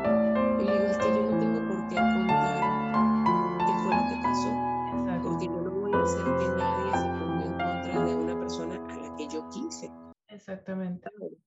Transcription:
<<
  \new Staff \with { instrumentName = "Upright piano" } { \time 3/4 \key e \phrygian \tempo 4 = 180 d''4 c''4 d''4 | c''2. | f''4 a''4 b''4 | c'''4 b''4 a''4 |
gis''4 b''2~ | b''2. | b'4 c''4 a''4 | g''2 f''4 |
gis'2.~ | gis'2~ gis'8 r8 | }
  \new Staff \with { instrumentName = "Upright piano" } { \clef bass \time 3/4 \key e \phrygian a,,4 e,2 | a,,4 e2 | d,4 d2 | d,4 f2 |
e,4 b,2 | e,4 e2 | f,4 c2 | f,4 e2 |
<e, e b e'>2.~ | <e, e b e'>2. | }
>>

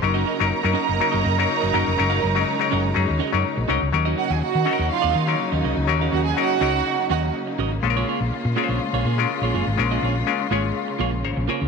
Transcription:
<<
  \new Staff \with { instrumentName = "String section" } { \time 4/4 \key ees \minor \tempo 4 = 123 <bes' bes''>1~ | <bes' bes''>1 | r8 <ges' ges''>16 <aes' aes''>16 <ges' ges''>4 <f' f''>4. r8 | r8 <ges' ges''>16 <aes' aes''>16 <ges' ges''>4. <ges' ges''>8 r4 |
r1 | r1 | }
  \new Staff \with { instrumentName = "Clean electric guitar" } { \time 4/4 \key ees \minor r16 <des' ges' bes' ees''>16 <des' ges' bes' ees''>16 r8. <des' ges' bes' ees''>16 <des' ges' bes' ees''>16 r16 <des' ges' bes' ees''>16 <des' ges' bes' ees''>16 r8 <des' ges' bes' ees''>16 <des' ges' bes' ees''>16 r16 | r16 <des' ges' bes' f''>16 <des' ges' bes' ees''>16 r8. <des' ges' bes' ees''>16 r8. <des' ges' bes' ees''>16 r8. <des' ges' bes' ees''>16 r16 | r16 <des' ges' bes' ees''>16 <des' ges' bes' ees''>16 r8. <des' ges' bes' ees''>16 <des' ges' bes' ees''>16 r16 <des' ges' bes' ees''>16 <des' ges' bes' ees''>16 r8 <des' ges' bes' ees''>16 <des' ges' bes' ees''>16 r16 | r16 <des' ges' bes' f''>16 <des' ges' bes' ees''>16 r8. <des' ges' bes' ees''>16 r8. <des' ges' bes' ees''>16 r8. <des' ges' bes' ees''>16 r16 |
r16 <bes f' aes' des''>16 <bes f' aes' des''>16 r8. <bes f' aes' des''>16 <bes f' aes' des''>16 r16 <bes f' aes' des''>16 <bes f' aes' des''>16 r8 <bes f' aes' des''>16 <bes f' aes' des''>16 r16 | r16 <bes f' aes' ees''>16 <bes f' aes' des''>16 r8. <bes f' aes' des''>16 r8. <bes f' aes' des''>16 r8. <bes f' aes' des''>16 <bes f' aes' des''>16 | }
  \new Staff \with { instrumentName = "Clav" } { \time 4/4 \key ees \minor << { r1 | r1 | r1 | r1 |
r1 | r2 r8 f''8 <c'' des'' bes''>8 <bes' c'' aes''>8 | } \\ { <ges des' ees' bes'>8 r16 <ges des' ees' bes'>8 <ges des' ees' bes'>8 r16 <ges des' ees' bes'>8 r16 <ges des' ees' bes'>8 r16 <ges des' ees' bes'>8 | <ges des' ees' bes'>8 r16 <ges des' ees' bes'>8 <ges des' ees' bes'>8 r16 <ges des' ees' aes'>8 r16 <ges des' ees' bes'>8 r16 <ges des' ees' bes'>8 | <ges des' ees' bes'>4~ <ges des' ees' bes'>16 r16 <ges des' ees' a' bes'>4 r16 <ges des' ees' bes'>4 r16 | <ges des' ees' bes'>8. r16 <ges des' ees' bes'>8 <ges des' ees' bes'>4.~ <ges des' ees' bes'>16 r8. |
<aes des' f' a' bes'>4~ <aes des' f' a' bes'>16 r16 <aes des' f' bes' c''>4 r16 <aes des' f' bes'>4 r16 | <aes des' f' bes'>8. r16 <aes des' f' bes'>8 <aes des' f' des''>4.~ <aes des' f' des''>16 r8. | } >> }
  \new Staff \with { instrumentName = "String section" } { \clef bass \time 4/4 \key ees \minor << { <des ges ees'>1~ | <des ges ees'>1 | <des ges ees'>1~ | <des ges ees'>1 |
<des aes f'>1~ | <des aes f'>1 | } \\ { bes1 | aes1 | bes1~ | bes1~ |
bes1~ | bes1 | } >> }
  \new Staff \with { instrumentName = "Fingered electric bass" } { \clef bass \time 4/4 \key ees \minor ges,,8 r16 ges,,16 r16 ges,16 r16 ges,,16 r16 ges,,16 ges,8 r16 ges,,16 ges,,16 f,,16 | ges,,8 ges,,8 r8 ges,,8 ges,16 ees,16 r16 ges,16 r16 bes,,16 c,16 des,16 | ees,8 r16 ees,16 r16 ees16 r16 ees,16 r16 ees,16 ees8 r16 ees,16 c,16 des,16 | ees,8 ees,8 r8 des,8 r8 ees,8 r8 aes,,8 |
bes,,8 r16 bes,,16 r16 bes,16 r16 bes,,16 r16 bes,,16 bes,8 r16 bes,,16 ges,,16 aes,,16 | bes,,8 bes,,8 r8 aes,,8 r8 bes,,8 aes,,16 bes,,16 r16 des,16 | }
>>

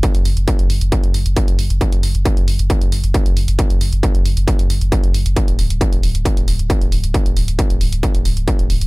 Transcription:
<<
  \new Staff \with { instrumentName = "Sub bass" } { \clef bass \time 4/4 \key d \lydian \tempo 4 = 135 r16 fis,,16 fis,,16 fis,,16 r16 fis,,16 fis,,16 fis,,16 r16 fis,,16 fis,,16 fis,,16 r16 fis,,16 fis,,16 fis,,16 | r16 fis,,16 fis,,16 fis,,16 r16 fis,,16 fis,,16 fis,,16 r16 fis,,16 fis,,16 fis,,16 r16 fis,,16 fis,,16 fis,,16 | r16 fis,,16 fis,,16 fis,,16 r16 fis,,16 fis,,16 fis,,16 r16 fis,,16 fis,,16 fis,,16 r16 fis,,16 fis,,16 fis,,16 | r16 d,,16 d,,16 d,,16 r16 d,,16 d,,16 d,,16 r16 d,,16 d,,16 d,,16 r16 d,,16 d,,16 d,,16 |
r16 d,,16 d,,16 d,,16 r16 d,,16 d,,16 d,,16 r16 d,,16 d,,16 d,,16 r16 d,,16 d,,16 d,,16 | }
  \new DrumStaff \with { instrumentName = "Drums" } \drummode { \time 4/4 <hh bd>16 hh16 hho16 hh16 <hh bd>16 hh16 hho16 hh16 <hh bd>16 hh16 hho16 hh16 <hh bd>16 hh16 hho16 hh16 | <hh bd>16 hh16 hho16 hh16 <hh bd>16 hh16 hho16 hh16 <hh bd>16 hh16 hho16 hh16 <hh bd>16 hh16 hho16 hh16 | <hh bd>16 hh16 hho16 hh16 <hh bd>16 hh16 hho16 hh16 <hh bd>16 hh16 hho16 hh16 <hh bd>16 hh16 hho16 hh16 | <hh bd>16 hh16 hho16 hh16 <hh bd>16 hh16 hho16 hh16 <hh bd>16 hh16 hho16 hh16 <hh bd>16 hh16 hho16 hh16 |
<hh bd>16 hh16 hho16 hh16 <hh bd>16 hh16 hho16 hh16 <hh bd>16 hh16 hho16 hh16 <hh bd>16 hh16 hho16 hh16 | }
>>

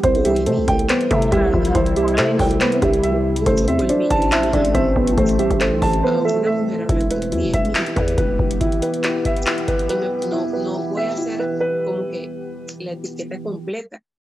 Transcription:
<<
  \new Staff \with { instrumentName = "Grand piano" } { \time 4/4 \key e \minor \tempo 4 = 140 c''8 e''8 c''8 g''8 c''8 e''8 e''4 | c''8 e''8 c''8 g''8 c''8 e''8 e''4 | c''8 e''8 c''8 a''8 c''8 e''8 e''4 | c''8 e''8 c''8 a''8 c''8 e''8 e''4 |
e'8 b'8 e'8 e''8 e'8 b'8 b'4 | e'8 b'8 e'8 e''8 e'8 b'8 b'4 | e'8 b'8 e'8 e''8 e'8 b'8 b'4~ | b'4. r2 r8 | }
  \new Staff \with { instrumentName = "Synth keys" } { \time 4/4 \key e \minor <c' c''>8 <g g'>8 <a a'>4 <b b'>8 <a a'>8 <g g'>8 <f f'>8 | <e e'>8 <g g'>8 <a a'>4 <b b'>8 <g g'>4. | <a a'>8 <c' c''>8 <d' d''>4 <e' e''>8 <d' d''>8 <c' c''>8 <b b'>8 | <a a'>8 <g g'>8 <a a'>4 <b b'>8 <a a'>4. |
r1 | r1 | r1 | r1 | }
  \new Staff \with { instrumentName = "Ambient pad" } { \time 4/4 \key e \minor <c g e'>1~ | <c g e'>1 | <e a c'>1~ | <e a c'>1 |
<e b g'>1~ | <e b g'>1~ | <e b g'>1~ | <e b g'>1 | }
  \new Staff \with { instrumentName = "808-style bass" } { \clef bass \time 4/4 \key e \minor c,4 c16 c,16 c,8 r8 c8 c,8 c,8 | c,4 c8 c,8 r8 c,4. | a,,8 e,16 a,,16 r8 a,,4 a,,8 a,,8 a,,8 | a,,8. a,,8 b,,16 a,,8 r2 |
e,,4 e,16 e,,16 e,,8 r8 e,8 e,,8 e,,8 | r1 | r1 | r1 | }
  \new DrumStaff \with { instrumentName = "Drums" } \drummode { \time 4/4 <hh bd>16 hh16 hh16 hh16 hh8 <hh bd>16 hh16 <hc hh>16 hh16 <hh bd>16 hh16 <hh bd>8 bd16 hh16 | <hh bd>16 hh16 hh16 hh16 <hc hh>8 <hho bd>16 hh16 <hc hh>16 hh16 <hh bd>16 hh16 hh8. hh16 | <hh bd>16 hh16 hh16 hh16 hh8 <hh bd>16 hh16 <hc hh>16 hh16 <hh bd>16 hh16 <hh bd>8 bd16 hh16 | <hh bd>16 hh16 hh16 <hh bd>16 <hc hh>8 <hho bd>16 hh16 r4 r4 |
<hh bd>16 hh16 hh16 hh16 hh8 <hh bd>16 hh16 <hc hh>16 hh16 <hh bd>16 hh16 <hh bd>8 bd16 hh16 | <hh bd>16 hh16 hh16 hh16 <hc hh>8 <hh bd>16 hh16 <hc hh>16 hh16 <hh bd>16 hh16 hh8. hh16 | r4 r4 r4 r4 | r4 r4 r4 r4 | }
>>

